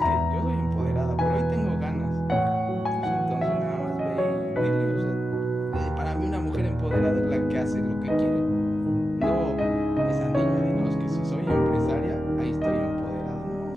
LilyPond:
<<
  \new Staff \with { instrumentName = "Grand piano" } { \time 6/8 \key dis \phrygian \tempo 4. = 52 << { ais''4 r8 gis''4. | fis''8. gis''16 fis''8 e''8. dis''16 cis''8 | b'2~ b'8 r8 | \key gis \minor b'4. dis''4. |
e''8 dis''8 dis''8 cis''4 r8 | ais'4. dis''4. | } \\ { e''4. b'4. | cis''4. r4. | dis'2~ dis'8 r8 | <b dis' gis'>4. <dis' b'>4. |
<e' gis'>8 dis'8 dis'8 <cis' e'>4 r8 | <ais dis' g'>4. <dis' g'>4. | } >> }
  \new Staff \with { instrumentName = "Grand piano" } { \clef bass \time 6/8 \key dis \phrygian e,8 e8 b,8 e8 gis8 e8 | a,8 fis8 e8 fis8 cis'8 fis8 | b,8 fis8 b,8 dis,8 dis8 ais,8 | \key gis \minor <gis,, gis,>8 dis8 gis8 dis8 gis,8 dis8 |
cis,8 gis,8 cis8 e8 gis8 e8 | <dis,, dis,>8 ais,8 dis8 g8 dis8 g8 | }
>>